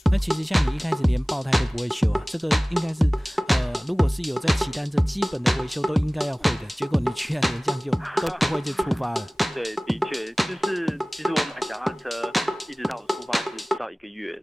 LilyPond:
\new DrumStaff \with { instrumentName = "Drums" } \drummode { \time 4/4 \tempo 4 = 122 <hh bd ss>16 hh16 <hho ss>16 hh16 <hc hh bd>16 <hh ss>16 hho16 <hh ss>16 <hh bd>16 hh16 <hho ss>16 hh16 <hc bd ss>16 hh16 hho16 <hh ss>16 | <hh bd>16 <hh ss>16 hho16 hh16 <hc hh bd ss>16 hh16 <hho ss>16 hh16 <hh bd>16 <hh ss>16 hho16 <hh ss>16 <hc hh bd>16 hh16 <hho ss>16 hh16 | <hh bd ss>16 hh16 hho16 <hh ss>16 <hc bd>16 <hh ss>16 hho16 hh16 <hh bd ss>16 hh16 <hho ss>16 hh16 <hc hh bd>16 <hh ss>16 hho16 <hh ss>16 | <hh bd>16 hh16 <hho ss>16 hh16 <hc hh bd ss>16 hh16 hho16 <hh ss>16 <hh bd>16 <hh ss>16 hho16 hh16 <hc hh bd ss>16 hh16 <hho ss>16 hh16 |
<hh bd ss>16 hh16 <hho ss>16 hh16 <hc hh bd>16 <hh ss>16 hho16 <hh ss>16 <hh bd>16 hh16 <hho ss>16 hh16 <hc bd ss>16 hh16 hho16 <hh ss>16 | <hh bd>16 <hh ss>16 hho16 hh16 <hc hh bd ss>16 hh16 <hho ss>16 hh16 <hh bd>16 <hh ss>16 hho16 <hh ss>16 <hc hh bd>16 hh16 <hho ss>16 hh16 | <hh bd ss>16 hh16 hho16 <hh ss>16 <hc bd>16 <hh ss>16 hho16 hh16 <hh bd ss>16 hh16 <hho ss>16 hh16 <hc hh bd>16 <hh ss>16 hho16 <hh ss>16 | }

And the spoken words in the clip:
那其实像你一开始连爆胎都不会修啊，这个应该是呃，如果是有在骑单车，基本的维修都应该要会的。结果你居然连这样就都不会就出发了。对，的确，就是其实我买脚踏车一直到我出发，其实不到一个月。